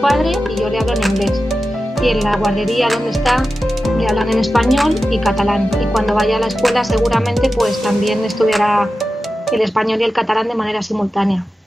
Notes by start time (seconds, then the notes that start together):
Already playing: G3 A3 D4 G4 A4 B4
0.08 A1 C2 A2 C3 E3 A3 E4 G4 C5, closed hi-hat
0.33 B4, closed hi-hat
0.46 cross-stick
0.57 C5, closed hi-hat
0.80 A1, closed hi-hat
0.88 closed hi-hat
0.92 D5, closed hi-hat
1.04 clap, closed hi-hat
1.10 closed hi-hat
1.16 closed hi-hat
1.22 closed hi-hat
1.27 A1 C5, closed hi-hat
1.51 D5, closed hi-hat
1.63 closed hi-hat
1.74 E5
1.96 D1 D2 C3 D3 F3 C4 D4 F4 C5 D5, closed hi-hat
2.21 C5, closed hi-hat
2.33 cross-stick
2.44 D5, closed hi-hat
2.68 open hi-hat
2.80 E5
2.91 clap, closed hi-hat
3.15 D1 D5, closed hi-hat
3.27 clap
3.38 D1, closed hi-hat
3.44 closed hi-hat
3.51 closed hi-hat
3.56 closed hi-hat
3.62 D1 C5, closed hi-hat
3.69 closed hi-hat
3.77 closed hi-hat
3.83 A1 C2 A2 C3 E3 A3 E4 G4 C5, closed hi-hat
4.09 B4, closed hi-hat
4.21 cross-stick
4.32 C5, closed hi-hat
4.55 A1, closed hi-hat
4.63 closed hi-hat
4.68 D5, closed hi-hat
4.79 clap, closed hi-hat
4.85 closed hi-hat
4.91 closed hi-hat
4.97 closed hi-hat
5.02 A1 C5, closed hi-hat
5.26 D5, closed hi-hat
5.38 closed hi-hat
5.49 B1 E5
5.71 G1 B1 A2 B2 D3 G3 D4 A4 B4 D5, closed hi-hat
5.96 C5, closed hi-hat
6.08 cross-stick
6.19 D5, closed hi-hat
6.43 closed hi-hat
6.51 closed hi-hat
6.55 E5, closed hi-hat
6.66 clap, closed hi-hat
6.90 G1 D5, closed hi-hat
6.98 closed hi-hat
7.05 closed hi-hat
7.13 G2, closed hi-hat
7.26 closed hi-hat
7.36 G1 B4, closed hi-hat
7.44 closed hi-hat
7.52 closed hi-hat
7.60 C5, closed hi-hat, crash, downlifter
7.83 B4, open hi-hat
8.07 C5, closed hi-hat
8.30 closed hi-hat
8.43 D5
8.53 clap, closed hi-hat
8.77 C5
9.00 D5, closed hi-hat
9.24 E5, closed hi-hat
9.47 D5, closed hi-hat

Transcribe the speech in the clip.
padre y yo le hablo en inglés. Y en la guardería donde está le hablan en español y catalán. Y cuando vaya a la escuela seguramente pues también estudiará el español y el catalán de manera simultánea.